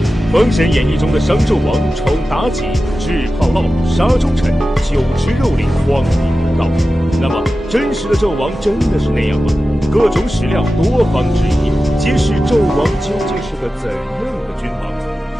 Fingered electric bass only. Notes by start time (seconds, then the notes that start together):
Already playing: A1
0.72 D2
1.73 D2
3.42 E2
4.43 E2
4.94 E1
6.11 E2
7.12 E2
8.81 D2
9.82 D2
10.33 A1
11.50 D2
12.51 D2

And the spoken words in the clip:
《封神演义》中的商纣王宠妲己、制炮烙、杀忠臣、酒池肉林、荒淫无道。那么，真实的纣王真的是那样吗？各种史料多方质疑，揭示纣王究竟是个怎样的君王？